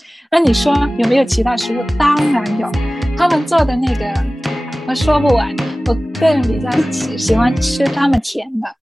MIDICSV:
0, 0, Header, 1, 4, 480
1, 0, Start_track
1, 0, Tempo, 567644
1, 402, Time_signature, 4, 2, 24, 8
1, 6914, End_track
2, 0, Start_track
2, 0, Title_t, "Tine electric piano"
2, 0, Program_c, 0, 4
2, 377, Note_on_c, 0, 54, 62
2, 391, Note_on_c, 0, 58, 55
2, 403, Note_on_c, 0, 65, 57
2, 417, Note_on_c, 0, 68, 66
2, 563, Control_c, 0, 64, 127
2, 2276, Note_off_c, 0, 54, 0
2, 2283, Note_off_c, 0, 58, 0
2, 2289, Note_off_c, 0, 65, 0
2, 2296, Note_off_c, 0, 68, 0
2, 2300, Note_on_c, 0, 52, 61
2, 2314, Note_on_c, 0, 59, 56
2, 2328, Note_on_c, 0, 61, 54
2, 2333, Control_c, 0, 64, 0
2, 2342, Note_on_c, 0, 68, 68
2, 2503, Control_c, 0, 64, 127
2, 4198, Note_off_c, 0, 52, 0
2, 4205, Note_off_c, 0, 59, 0
2, 4212, Note_off_c, 0, 61, 0
2, 4219, Note_off_c, 0, 68, 0
2, 4222, Note_on_c, 0, 54, 64
2, 4240, Note_on_c, 0, 60, 60
2, 4254, Control_c, 0, 64, 0
2, 4254, Note_on_c, 0, 63, 58
2, 4265, Note_on_c, 0, 68, 67
2, 4424, Control_c, 0, 64, 127
2, 5409, Note_off_c, 0, 54, 0
2, 5418, Note_off_c, 0, 60, 0
2, 5425, Note_off_c, 0, 63, 0
2, 5431, Note_off_c, 0, 68, 0
2, 5431, Note_on_c, 0, 54, 47
2, 5437, Note_on_c, 0, 60, 44
2, 5446, Note_on_c, 0, 63, 43
2, 5449, Note_on_c, 0, 68, 52
2, 6134, Note_on_c, 0, 53, 64
2, 6145, Note_on_c, 0, 61, 54
2, 6155, Note_off_c, 0, 63, 0
2, 6157, Note_off_c, 0, 54, 0
2, 6160, Note_off_c, 0, 60, 0
2, 6165, Note_on_c, 0, 63, 59
2, 6166, Note_off_c, 0, 68, 0
2, 6172, Control_c, 0, 64, 0
2, 6174, Note_on_c, 0, 72, 69
2, 6312, Control_c, 0, 64, 127
2, 6914, Note_off_c, 0, 53, 0
2, 6914, Note_off_c, 0, 61, 0
2, 6914, Note_off_c, 0, 63, 0
2, 6914, Note_off_c, 0, 72, 0
2, 6914, End_track
3, 0, Start_track
3, 0, Title_t, "Clean electric guitar"
3, 0, Program_c, 1, 27
3, 399, Note_on_c, 1, 54, 70
3, 404, Note_on_c, 1, 58, 80
3, 410, Note_on_c, 1, 65, 69
3, 413, Note_on_c, 1, 68, 78
3, 629, Note_off_c, 1, 68, 0
3, 639, Note_off_c, 1, 65, 0
3, 639, Note_on_c, 1, 68, 46
3, 640, Note_off_c, 1, 54, 0
3, 643, Note_off_c, 1, 58, 0
3, 649, Note_on_c, 1, 65, 41
3, 653, Note_on_c, 1, 58, 35
3, 1355, Note_off_c, 1, 58, 0
3, 1356, Note_on_c, 1, 54, 59
3, 1357, Note_off_c, 1, 65, 0
3, 1365, Note_on_c, 1, 58, 63
3, 1367, Note_on_c, 1, 65, 60
3, 1372, Note_off_c, 1, 68, 0
3, 1375, Note_on_c, 1, 68, 59
3, 1830, Note_off_c, 1, 54, 0
3, 1836, Note_off_c, 1, 58, 0
3, 1840, Note_on_c, 1, 54, 58
3, 1842, Note_off_c, 1, 65, 0
3, 1846, Note_on_c, 1, 58, 59
3, 1852, Note_on_c, 1, 65, 61
3, 1853, Note_off_c, 1, 68, 0
3, 1856, Note_on_c, 1, 68, 59
3, 2317, Note_off_c, 1, 54, 0
3, 2320, Note_on_c, 1, 52, 76
3, 2321, Note_off_c, 1, 58, 0
3, 2324, Note_on_c, 1, 59, 73
3, 2326, Note_off_c, 1, 65, 0
3, 2327, Note_off_c, 1, 68, 0
3, 2329, Note_on_c, 1, 61, 75
3, 2330, Note_on_c, 1, 68, 85
3, 2543, Note_off_c, 1, 68, 0
3, 2553, Note_off_c, 1, 61, 0
3, 2553, Note_on_c, 1, 68, 49
3, 2561, Note_off_c, 1, 52, 0
3, 2563, Note_off_c, 1, 59, 0
3, 2563, Note_on_c, 1, 61, 43
3, 2572, Note_on_c, 1, 59, 36
3, 3271, Note_off_c, 1, 59, 0
3, 3276, Note_on_c, 1, 52, 58
3, 3277, Note_off_c, 1, 61, 0
3, 3281, Note_on_c, 1, 59, 58
3, 3287, Note_on_c, 1, 61, 58
3, 3288, Note_off_c, 1, 68, 0
3, 3291, Note_on_c, 1, 68, 58
3, 3740, Note_off_c, 1, 52, 0
3, 3750, Note_off_c, 1, 59, 0
3, 3750, Note_on_c, 1, 52, 53
3, 3754, Note_off_c, 1, 61, 0
3, 3760, Note_on_c, 1, 59, 64
3, 3764, Note_on_c, 1, 61, 67
3, 3768, Note_off_c, 1, 68, 0
3, 3771, Note_on_c, 1, 68, 62
3, 4231, Note_on_c, 1, 44, 78
3, 4233, Note_off_c, 1, 52, 0
3, 4236, Note_on_c, 1, 54, 76
3, 4239, Note_off_c, 1, 59, 0
3, 4243, Note_off_c, 1, 61, 0
3, 4243, Note_on_c, 1, 60, 74
3, 4247, Note_on_c, 1, 63, 86
3, 4261, Note_off_c, 1, 68, 0
3, 4463, Note_off_c, 1, 63, 0
3, 4470, Note_off_c, 1, 60, 0
3, 4473, Note_on_c, 1, 63, 49
3, 4477, Note_off_c, 1, 44, 0
3, 4479, Note_off_c, 1, 54, 0
3, 4480, Note_on_c, 1, 60, 43
3, 4490, Note_on_c, 1, 54, 38
3, 5189, Note_off_c, 1, 54, 0
3, 5193, Note_on_c, 1, 44, 66
3, 5199, Note_on_c, 1, 54, 52
3, 5202, Note_off_c, 1, 60, 0
3, 5205, Note_off_c, 1, 63, 0
3, 5205, Note_on_c, 1, 60, 60
3, 5208, Note_on_c, 1, 63, 69
3, 5667, Note_off_c, 1, 44, 0
3, 5676, Note_off_c, 1, 54, 0
3, 5677, Note_on_c, 1, 44, 53
3, 5686, Note_on_c, 1, 54, 55
3, 5689, Note_off_c, 1, 60, 0
3, 5693, Note_on_c, 1, 60, 64
3, 5695, Note_off_c, 1, 63, 0
3, 5698, Note_on_c, 1, 63, 72
3, 6152, Note_on_c, 1, 49, 80
3, 6153, Note_off_c, 1, 54, 0
3, 6156, Note_on_c, 1, 53, 78
3, 6157, Note_off_c, 1, 60, 0
3, 6160, Note_off_c, 1, 44, 0
3, 6160, Note_on_c, 1, 60, 77
3, 6164, Note_off_c, 1, 63, 0
3, 6167, Note_on_c, 1, 63, 92
3, 6387, Note_off_c, 1, 63, 0
3, 6394, Note_off_c, 1, 60, 0
3, 6397, Note_on_c, 1, 63, 48
3, 6398, Note_off_c, 1, 49, 0
3, 6400, Note_off_c, 1, 53, 0
3, 6404, Note_on_c, 1, 60, 38
3, 6412, Note_on_c, 1, 53, 41
3, 6914, Note_off_c, 1, 53, 0
3, 6914, Note_off_c, 1, 60, 0
3, 6914, Note_off_c, 1, 63, 0
3, 6914, End_track
4, 0, Start_track
4, 0, Title_t, "Drums"
4, 396, Note_on_c, 9, 42, 66
4, 398, Note_on_c, 9, 36, 94
4, 481, Note_off_c, 9, 42, 0
4, 483, Note_off_c, 9, 36, 0
4, 635, Note_on_c, 9, 42, 46
4, 641, Note_on_c, 9, 36, 68
4, 720, Note_off_c, 9, 42, 0
4, 725, Note_off_c, 9, 36, 0
4, 875, Note_on_c, 9, 42, 62
4, 882, Note_on_c, 9, 38, 92
4, 960, Note_off_c, 9, 42, 0
4, 967, Note_off_c, 9, 38, 0
4, 1115, Note_on_c, 9, 42, 60
4, 1116, Note_on_c, 9, 36, 72
4, 1200, Note_off_c, 9, 42, 0
4, 1201, Note_off_c, 9, 36, 0
4, 1358, Note_on_c, 9, 42, 74
4, 1443, Note_off_c, 9, 42, 0
4, 1597, Note_on_c, 9, 36, 76
4, 1597, Note_on_c, 9, 42, 62
4, 1681, Note_off_c, 9, 36, 0
4, 1682, Note_off_c, 9, 42, 0
4, 1833, Note_on_c, 9, 42, 71
4, 1849, Note_on_c, 9, 38, 101
4, 1918, Note_off_c, 9, 42, 0
4, 1934, Note_off_c, 9, 38, 0
4, 2079, Note_on_c, 9, 42, 63
4, 2089, Note_on_c, 9, 38, 32
4, 2163, Note_off_c, 9, 42, 0
4, 2173, Note_off_c, 9, 38, 0
4, 2315, Note_on_c, 9, 42, 65
4, 2317, Note_on_c, 9, 36, 98
4, 2400, Note_off_c, 9, 42, 0
4, 2402, Note_off_c, 9, 36, 0
4, 2551, Note_on_c, 9, 42, 51
4, 2559, Note_on_c, 9, 36, 77
4, 2636, Note_off_c, 9, 42, 0
4, 2644, Note_off_c, 9, 36, 0
4, 2793, Note_on_c, 9, 42, 67
4, 2800, Note_on_c, 9, 38, 90
4, 2878, Note_off_c, 9, 42, 0
4, 2885, Note_off_c, 9, 38, 0
4, 3030, Note_on_c, 9, 42, 63
4, 3035, Note_on_c, 9, 36, 71
4, 3115, Note_off_c, 9, 42, 0
4, 3119, Note_off_c, 9, 36, 0
4, 3273, Note_on_c, 9, 36, 79
4, 3274, Note_on_c, 9, 42, 71
4, 3358, Note_off_c, 9, 36, 0
4, 3359, Note_off_c, 9, 42, 0
4, 3513, Note_on_c, 9, 42, 69
4, 3515, Note_on_c, 9, 36, 81
4, 3598, Note_off_c, 9, 42, 0
4, 3599, Note_off_c, 9, 36, 0
4, 3752, Note_on_c, 9, 42, 70
4, 3768, Note_on_c, 9, 38, 99
4, 3837, Note_off_c, 9, 42, 0
4, 3853, Note_off_c, 9, 38, 0
4, 3996, Note_on_c, 9, 42, 63
4, 4006, Note_on_c, 9, 38, 31
4, 4081, Note_off_c, 9, 42, 0
4, 4091, Note_off_c, 9, 38, 0
4, 4238, Note_on_c, 9, 42, 67
4, 4239, Note_on_c, 9, 36, 95
4, 4323, Note_off_c, 9, 42, 0
4, 4324, Note_off_c, 9, 36, 0
4, 4477, Note_on_c, 9, 42, 52
4, 4482, Note_on_c, 9, 36, 71
4, 4562, Note_off_c, 9, 42, 0
4, 4566, Note_off_c, 9, 36, 0
4, 4719, Note_on_c, 9, 42, 69
4, 4726, Note_on_c, 9, 38, 98
4, 4803, Note_off_c, 9, 42, 0
4, 4810, Note_off_c, 9, 38, 0
4, 4954, Note_on_c, 9, 42, 58
4, 4957, Note_on_c, 9, 36, 68
4, 5038, Note_off_c, 9, 42, 0
4, 5042, Note_off_c, 9, 36, 0
4, 5200, Note_on_c, 9, 42, 69
4, 5285, Note_off_c, 9, 42, 0
4, 5440, Note_on_c, 9, 36, 82
4, 5442, Note_on_c, 9, 42, 72
4, 5524, Note_off_c, 9, 36, 0
4, 5527, Note_off_c, 9, 42, 0
4, 5680, Note_on_c, 9, 42, 74
4, 5696, Note_on_c, 9, 38, 99
4, 5764, Note_off_c, 9, 42, 0
4, 5780, Note_off_c, 9, 38, 0
4, 5923, Note_on_c, 9, 42, 65
4, 5933, Note_on_c, 9, 38, 33
4, 6007, Note_off_c, 9, 42, 0
4, 6017, Note_off_c, 9, 38, 0
4, 6158, Note_on_c, 9, 42, 69
4, 6161, Note_on_c, 9, 36, 105
4, 6242, Note_off_c, 9, 42, 0
4, 6245, Note_off_c, 9, 36, 0
4, 6402, Note_on_c, 9, 42, 55
4, 6404, Note_on_c, 9, 36, 69
4, 6487, Note_off_c, 9, 42, 0
4, 6489, Note_off_c, 9, 36, 0
4, 6643, Note_on_c, 9, 42, 63
4, 6650, Note_on_c, 9, 38, 90
4, 6728, Note_off_c, 9, 42, 0
4, 6735, Note_off_c, 9, 38, 0
4, 6879, Note_on_c, 9, 36, 76
4, 6879, Note_on_c, 9, 42, 59
4, 6914, Note_off_c, 9, 36, 0
4, 6914, Note_off_c, 9, 42, 0
4, 6914, End_track
0, 0, End_of_file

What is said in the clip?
那你说有没有其他食物？当然有，他们做的那个。我说不完，我个人比较 喜喜欢吃他们甜的，